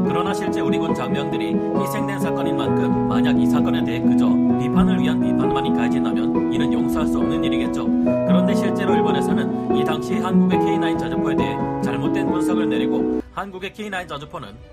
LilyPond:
\new Staff \with { instrumentName = "Nylon-string guitar" } { \time 3/4 \key e \major \tempo 4 = 69 << { gis'4 b'4 cis''4 | gis'2 fis'4 | gis'4 b'4 cis''4 | dis''4 gis'8 fis'8 fis'4 |
gis'4 b'4 a'4 | } \\ { e16 gis16 e'16 gis16 e'16 gis16 e'16 gis16 cis16 cis'16 gis16 e'16 | b,16 gis16 b16 e'16 b16 e'16 b16 e'16 b,16 fis16 b16 dis'16 | e16 b16 e'16 b16 e'16 b16 e'16 b16 e'16 b16 e'16 b16 | b,16 fis16 a16 fis'16 a16 fis'16 a16 fis'16 a16 fis'16 a16 fis16 |
e16 gis16 e'16 gis16 cis16 cis'16 gis16 e'16 dis16 a16 b16 fis'16 | } >> }